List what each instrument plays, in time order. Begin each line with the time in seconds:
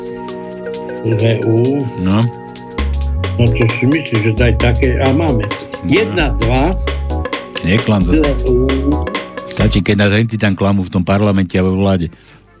Already playing: ambient pad B3 F#4 D#5 G#5, analog synth pad A#4 A#5
0.06 cabasa
0.28 synth pluck F#4, open hi-hat, cabasa
0.43 cabasa
0.51 cabasa
0.66 synth pluck A#4
0.74 open hi-hat, cabasa
0.89 synth pluck B4, cabasa
0.96 cabasa
1.12 synth pluck B4, cabasa
1.19 open hi-hat, cabasa
1.34 cabasa
1.42 synth pluck A#4, cabasa
1.57 cabasa
1.65 open hi-hat, cabasa
1.80 cabasa
1.87 cabasa
2.02 cabasa
2.10 open hi-hat, cabasa
2.25 cabasa
2.33 cabasa
2.48 cabasa
2.56 open hi-hat, cabasa
2.71 cabasa
2.78 fm bass C#2, analog synth pad C#5 C#6, snare, closed hi-hat
2.93 closed hi-hat
2.99 ambient pad E4 C#5, open hi-hat
3.16 fm bass F#2
3.24 snare, closed hi-hat
3.46 fm bass G#1, fm electric piano B3 C#4 E4 G#4 B4, open hi-hat
3.62 cross-stick
3.69 snare, closed hi-hat
3.92 cross-stick, open hi-hat
4.07 closed hi-hat
4.15 snare, closed hi-hat
4.37 fm bass C#2, open hi-hat
4.60 fm bass C#2, snare, closed hi-hat
4.75 closed hi-hat
4.83 open hi-hat
4.98 fm bass F#2
5.06 snare, closed hi-hat
5.28 fm bass G#1, fm electric piano B3 C#4 E4 G#4 B4, open hi-hat
5.43 cross-stick
5.51 snare, closed hi-hat
5.74 cross-stick, open hi-hat
5.89 closed hi-hat
5.96 snare, closed hi-hat
6.19 fm bass G#1, open hi-hat
6.40 fm bass G#1, ambient pad F#4, snare, closed hi-hat
6.57 closed hi-hat
6.65 ambient pad D#5, open hi-hat
6.80 fm bass C#2
6.87 snare, closed hi-hat
7.10 fm bass D#2, fm electric piano B3 D#4 F#4 G#4 B4, open hi-hat
7.25 cross-stick
7.33 snare, closed hi-hat
7.55 cross-stick, open hi-hat
7.71 closed hi-hat
7.78 snare, closed hi-hat
8.01 fm bass G#1, open hi-hat
8.24 fm bass G#1, snare, closed hi-hat
8.39 closed hi-hat
8.46 open hi-hat
8.62 fm bass C#2
8.69 snare, closed hi-hat
8.92 fm bass D#2, fm electric piano B3 D#4 F#4 G#4 B4, open hi-hat
9.07 cross-stick
9.15 snare, closed hi-hat
9.37 cross-stick, open hi-hat
9.53 closed hi-hat
9.60 fm bass G#1, snare, closed hi-hat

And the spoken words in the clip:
Dlhé U. No. No čo si myslíš, že daj také, a máme. Jedna, no. dva. Neklam zase. Stačí, keď nás henty tam klamú v tom parlamente a vo vláde.